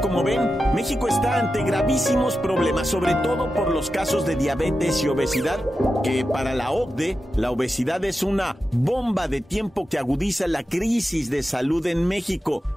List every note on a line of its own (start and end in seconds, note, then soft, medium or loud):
0.00 0.12 A#1 medium
0.00 0.37 D#5 medium
0.00 0.36 F5 medium
0.15 1.06 C#3 soft
0.15 1.06 C#4 soft
0.15 1.06 G4 soft
0.36 0.61 F5 medium
0.60 1.08 G5 medium
1.09 1.56 G#1 medium
1.09 1.32 G#5 medium
1.32 1.81 F5 medium
1.58 2.54 C3 soft
1.58 2.54 G#3 soft
1.58 2.54 D#4 soft
1.79 2.06 D#5 medium
2.06 2.56 C#5 medium
2.56 3.05 D#2 medium
2.56 3.06 C5 medium
3.05 4.05 D#3 soft
3.05 4.05 G#3 soft
3.05 4.05 D#4 soft
3.05 3.56 F5 medium
3.55 4.08 D#5 medium
4.08 4.61 D#2 medium
4.08 4.90 C#5 medium
4.63 5.78 D#3 soft
4.63 5.78 G3 soft
4.63 5.78 D#4 soft
4.89 5.19 C5 medium
5.19 5.80 A#4 medium
5.80 10.62 G#1 soft
5.80 10.62 D#2 soft
5.80 10.63 G#3 soft
5.80 10.63 C4 soft
5.80 10.63 D#4 soft
5.80 10.62 G#4 soft